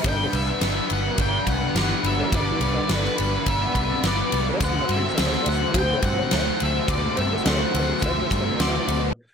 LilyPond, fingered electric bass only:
\new Staff \with { instrumentName = "Fingered electric bass" } { \clef bass \time 4/4 \key g \major \tempo 4 = 105 g,,8 c,8 g,,8 g,,8 g,,8 c,8 g,,8 g,,8 | g,,8 c,8 g,,8 g,,8 g,,8 c,8 g,,8 c,8 | d,8 g,8 d,8 d,8 d,8 g,8 d,8 d,8 | d,8 g,8 d,8 d,8 d,8 g,8 d,8 d,8 | }